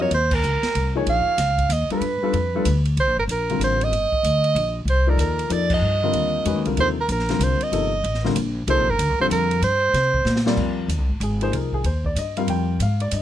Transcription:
Already playing: upright bass F2
0.00 grand piano F#3 C4 F4 A#4 D#5, soprano saxophone C#5
0.11 upright bass D#2, soprano saxophone C5, ride
0.31 soprano saxophone A#4, kick, crash
0.43 upright bass C#2, hi-hat pedal
0.63 snare, ride
0.75 upright bass C2, ride
0.95 grand piano F3 A#3 D#4 G#4 C#5
1.07 upright bass A#1, soprano saxophone F5, ride
1.26 muted upright bass stroke
1.38 upright bass C#2, snare, hi-hat pedal, ride
1.58 kick, ride
1.69 upright bass D#2, soprano saxophone D#5, hi-hat pedal, ride
1.89 grand piano G3 B3 D4 F4 A4, soprano saxophone B4, muted upright bass stroke, ride
2.00 upright bass G2, ride
2.22 grand piano G3 B3 D4 F4 A4, muted upright bass stroke
2.33 upright bass F2, ride
2.55 grand piano G3 B3 D4 F4 A4
2.65 upright bass D2, hi-hat pedal, ride
2.85 ride
2.97 upright bass C2, soprano saxophone C5, ride
3.07 upright bass A#1
3.17 upright bass G1, soprano saxophone A#4
3.27 upright bass A#1, soprano saxophone A#4, hi-hat pedal, ride
3.50 grand piano D3 G3 C4 F4 A#4, ride
3.59 upright bass A1, hi-hat pedal, ride
3.64 soprano saxophone C5
3.81 soprano saxophone D#5, ride
3.91 upright bass G1, ride
4.12 muted upright bass stroke, kick
4.23 upright bass D2, hi-hat pedal, ride
4.44 ride
4.55 upright bass A#1, ride
4.85 upright bass C2, soprano saxophone C5, ride
5.07 grand piano F3 A#3 D#4 A4 D5, soprano saxophone A#4
5.17 upright bass D#2, soprano saxophone A#4, hi-hat pedal, ride
5.39 ride
5.50 upright bass F2, grand piano F3 A#3 D#4 A4 D5, soprano saxophone D5, hi-hat pedal, ride
5.70 kick, crash
5.74 soprano saxophone D#5
5.81 upright bass G2
6.03 grand piano D3 G3 C4 F4 A#4
6.13 upright bass D#2, ride
6.45 upright bass F2, grand piano D#3 G#3 C#4 F#4 B4, hi-hat pedal, ride
6.55 upright bass D#2
6.65 upright bass C2, grand piano D3 G3 C4 F4 A#4, ride
6.77 upright bass D#2, grand piano C3 F3 A#3 D#4 A4, soprano saxophone C5, ride
7.00 soprano saxophone A#4
7.08 upright bass A#1, soprano saxophone A#4, hi-hat pedal, ride
7.19 snare
7.29 grand piano D3 G3 C4 F4 A#4, snare, ride
7.39 upright bass C2, hi-hat pedal, ride
7.43 soprano saxophone C5
7.61 soprano saxophone D#5, ride
7.72 upright bass G1, grand piano C3 F3 A#3 D#4 A4, ride
8.04 upright bass A1, ride
8.14 snare
8.24 grand piano D3 G3 C4 F4 A#4, snare
8.35 upright bass A#1, hi-hat pedal, ride
8.67 upright bass C2, grand piano C3 F3 A#3 D#4 A4, soprano saxophone C5, ride
8.78 upright bass A#1
8.88 upright bass G1, soprano saxophone A#4
8.99 upright bass D2, hi-hat pedal, ride
9.09 upright bass C2
9.20 upright bass A#1, grand piano D3 G3 C4 F4 A4, soprano saxophone C5
9.30 upright bass F2, soprano saxophone A#4, hi-hat pedal, ride
9.51 ride
9.62 upright bass G2, soprano saxophone C5, ride
9.93 upright bass C3, snare, ride
10.14 kick
10.25 upright bass A#2, snare, hi-hat pedal
10.36 snare
10.46 grand piano G3 C4 F4 A#4 D5, snare
10.57 upright bass F2, kick, crash
10.88 upright bass D#2, hi-hat pedal, ride
10.98 upright bass C2
11.09 upright bass G#1
11.20 upright bass G#1, grand piano G#4, hi-hat pedal, ride
11.41 grand piano F3 A#3 D#4 G#4 C5, ride
11.52 upright bass C2, grand piano A#4, ride
11.73 grand piano G#4, kick
11.84 upright bass D#2, grand piano C5, ride
12.04 grand piano D5, kick
12.15 upright bass G2, grand piano D#5, hi-hat pedal, ride
12.37 grand piano G3 C4 F4 A#4 F5, ride
12.47 upright bass F2, grand piano G5, ride
12.79 upright bass G#2, grand piano F5, hi-hat pedal, ride
13.00 grand piano D5, ride
13.11 upright bass G2, grand piano D#5, hi-hat pedal, ride

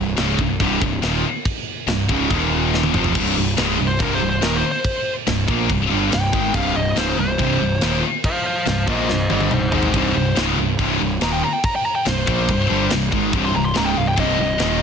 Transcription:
Already playing: picked electric bass C1, distorted electric guitar C2 G2
0.17 picked electric bass C#1, distorted electric guitar C#2 G#2 C#3, snare, crash
0.39 picked electric bass C1, distorted electric guitar C2 G2, kick
0.60 picked electric bass C1, distorted electric guitar C2 G2 C3, kick, crash
0.81 picked electric bass C1, distorted electric guitar C2 G2, kick
1.02 picked electric bass D#1, distorted electric guitar D#2 A#2 D#3, snare, crash
1.45 kick, crash
1.87 picked electric bass C1, distorted electric guitar C2 G2, snare, crash
2.09 picked electric bass C#1, distorted electric guitar C#2 G#2 C#3, kick
2.30 picked electric bass D#1, distorted electric guitar D#2 A#2 D#3, kick, crash
2.74 snare
2.83 high tom
2.93 picked electric bass F1, distorted electric guitar F2 C3 F3, mid tom
3.04 floor tom
3.15 picked electric bass C1, distorted electric guitar C2 G2 C3, kick, crash
3.37 picked electric bass C1, distorted electric guitar C2 G2
3.57 picked electric bass C#1, distorted electric guitar C#2 G#2 C#3, snare, crash
3.77 picked electric bass C1, distorted electric guitar C2 G2
3.87 lead electric guitar C5
3.99 picked electric bass C1, distorted electric guitar C2 G2 C3, lead electric guitar A#4, kick, crash
4.15 lead electric guitar C5
4.20 picked electric bass C1, distorted electric guitar C2 G2
4.29 lead electric guitar C5
4.41 picked electric bass D#1, distorted electric guitar D#2 A#2 D#3, lead electric guitar A#4, snare, crash
4.57 lead electric guitar C5
4.71 lead electric guitar C5
4.85 kick, crash
5.27 picked electric bass C1, distorted electric guitar C2 G2, snare, crash
5.48 picked electric bass A#1, distorted electric guitar A#2 F3 A#3, kick
5.69 picked electric bass C1, distorted electric guitar C2 G2, kick, crash
5.90 picked electric bass G1, distorted electric guitar G2 D3 G3
6.11 picked electric bass C1, distorted electric guitar C2 G2, lead electric guitar G5, snare, crash
6.33 picked electric bass G#1, distorted electric guitar G#2 D#3 G#3, kick
6.53 picked electric bass C1, distorted electric guitar C2 G2 C3, lead electric guitar F5, kick, crash
6.75 picked electric bass C1, distorted electric guitar C2 G2, lead electric guitar D#5
6.96 picked electric bass C#1, distorted electric guitar C#2 G#2 C#3, lead electric guitar C5, snare, crash
7.17 picked electric bass C1, distorted electric guitar C2 G2, lead electric guitar C5
7.38 picked electric bass C1, distorted electric guitar C2 G2 C3, kick, crash
7.59 picked electric bass C1, distorted electric guitar C2 G2
7.81 picked electric bass D#1, distorted electric guitar D#2 A#2 D#3, snare, crash
8.24 lead electric guitar C5 F5, kick, crash
8.46 lead electric guitar C5 F5
8.66 picked electric bass C1, distorted electric guitar C2 G2, lead electric guitar C5 F5, snare, crash
8.87 picked electric bass A#1, distorted electric guitar A#2 F3 A#3, lead electric guitar C5 D#5, kick
9.08 picked electric bass C1, distorted electric guitar C2 G2, lead electric guitar C5 D#5, snare
9.30 picked electric bass G1, distorted electric guitar G2 D3 G3, lead electric guitar C5 D#5, high tom
9.40 high tom
9.51 picked electric bass C1, distorted electric guitar C2 G2, lead electric guitar D#4 C5, mid tom
9.72 picked electric bass G#1, distorted electric guitar G#2 D#3 G#3, lead electric guitar D#4 C5, floor tom
9.83 floor tom
9.93 picked electric bass C1, distorted electric guitar C2 G2 C3, lead electric guitar D#4, kick, crash
9.98 lead electric guitar C5
10.15 picked electric bass C1, distorted electric guitar C2 G2, lead electric guitar C5
10.36 picked electric bass C#1, distorted electric guitar C#2 G#2 C#3, snare, crash
10.57 picked electric bass C1, distorted electric guitar C2 G2
10.79 picked electric bass C1, distorted electric guitar C2 G2 C3, kick, crash
11.00 picked electric bass C1, distorted electric guitar C2 G2
11.21 picked electric bass D#1, distorted electric guitar D#2 A#2 D#3, lead electric guitar A#5, snare, crash
11.32 lead electric guitar G5
11.43 lead electric guitar A#5
11.53 lead electric guitar G5
11.64 lead electric guitar A#5, kick, crash
11.76 lead electric guitar G5
11.86 lead electric guitar A#5
11.95 lead electric guitar G5
12.06 picked electric bass C1, distorted electric guitar C2 G2, lead electric guitar C5, snare, crash
12.27 picked electric bass A#1, distorted electric guitar A#2 F3 A#3, kick
12.49 picked electric bass C1, distorted electric guitar C2 G2, kick, crash
12.69 picked electric bass G1, distorted electric guitar G2 D3 G3
12.90 picked electric bass C1, distorted electric guitar C2 G2, snare, crash
13.12 picked electric bass G#1, distorted electric guitar G#2 D#3 G#3, kick
13.32 picked electric bass C1, distorted electric guitar C2 G2 C3, kick, crash
13.45 lead electric guitar C6
13.54 picked electric bass C1, distorted electric guitar C2 G2, lead electric guitar A#5
13.65 lead electric guitar C6
13.74 picked electric bass C#1, distorted electric guitar C#2 G#2 C#3, lead electric guitar A#5, snare, crash
13.85 lead electric guitar G5
13.95 picked electric bass C1, distorted electric guitar C2 G2, lead electric guitar F5
14.08 lead electric guitar G5
14.16 picked electric bass C1, distorted electric guitar C2 G2 C3, lead electric guitar D#5, kick, crash
14.21 distorted electric guitar G2 C3
14.37 picked electric bass C1, distorted electric guitar C2 G2
14.58 picked electric bass D#1, distorted electric guitar D#2 A#2 D#3, snare, crash

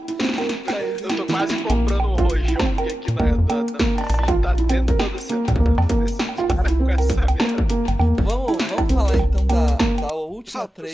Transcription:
0.08 felt piano E4, closed hi-hat
0.19 felt piano C4, snare
0.24 snare
0.29 snare
0.34 snare
0.38 felt piano A#4, snare, closed hi-hat, high bongo
0.41 snare
0.44 snare
0.47 snare
0.49 snare, closed hi-hat
0.68 snare, closed hi-hat, high bongo
0.79 felt piano A#4
0.98 closed hi-hat
1.10 felt piano E4, snare, closed hi-hat, high bongo
1.28 felt piano E3, snare, closed hi-hat
1.34 closed hi-hat
1.40 felt piano E4, closed hi-hat, high bongo
1.49 snare, closed hi-hat
1.58 closed hi-hat
1.70 analog synth bass A#1, felt piano A#3, closed hi-hat, high bongo
1.88 closed hi-hat
2.00 high bongo
2.18 felt piano F4, kick, closed hi-hat
2.30 closed hi-hat
2.48 felt piano E4, closed hi-hat, high bongo
2.56 felt piano C4, kick, snare, cowbell, high bongo
2.66 high bongo
2.78 felt piano A#4, closed hi-hat, high bongo
2.90 closed hi-hat
3.08 analog synth bass A#2, closed hi-hat
3.19 analog synth bass D2, felt piano A#3, kick, high bongo
3.38 analog synth bass F2
3.50 felt piano A#3, closed hi-hat, high bongo
3.68 closed hi-hat
3.79 felt piano A#3, kick, snare
3.98 closed hi-hat, cowbell, high bongo
4.01 cowbell
4.04 cowbell
4.07 analog synth bass A#1, closed hi-hat, cowbell
4.10 cowbell
4.14 cowbell
4.19 cowbell
4.23 cowbell
4.28 felt piano F4, kick, closed hi-hat, high bongo
4.58 felt piano E4, closed hi-hat
4.69 felt piano C4, closed hi-hat, high bongo
4.88 felt piano A#4, kick, closed hi-hat
4.99 snare, high bongo
5.18 closed hi-hat
5.29 felt piano A#3, closed hi-hat
5.48 analog synth bass A#2, kick, closed hi-hat, high bongo
5.56 analog synth bass D2, felt piano A#3, kick
5.66 kick
5.78 analog synth bass F2, cowbell, high bongo
5.89 felt piano A#3, kick, closed hi-hat
6.08 closed hi-hat
6.19 snare, high bongo
6.29 high bongo
6.38 felt piano F4, high bongo
6.44 high bongo
6.50 analog synth bass C2, kick, closed hi-hat, high bongo
6.68 felt piano E4, closed hi-hat
6.80 felt piano C4
6.98 felt piano A#4, closed hi-hat, high bongo
7.10 kick, closed hi-hat
7.28 closed hi-hat, high bongo
7.40 felt piano A#3, snare, cowbell
7.49 closed hi-hat
7.58 kick
7.70 felt piano A#3, closed hi-hat
7.88 analog synth bass G1, closed hi-hat, high bongo
7.99 analog synth bass E2, felt piano A#3, high bongo
8.18 analog synth bass G1, kick
8.30 closed hi-hat
8.48 felt piano E4, closed hi-hat, high bongo
8.54 closed hi-hat
8.60 snare, closed hi-hat
8.69 closed hi-hat
8.78 felt piano E4, kick, closed hi-hat, cowbell, high bongo
8.89 analog synth bass C2, felt piano C4, closed hi-hat
9.08 felt piano A#4, closed hi-hat
9.14 kick
9.19 high bongo
9.38 closed hi-hat
9.49 felt piano A#3, closed hi-hat, high bongo
9.68 closed hi-hat
9.79 felt piano A#3, kick, snare, cowbell
9.98 closed hi-hat, high bongo

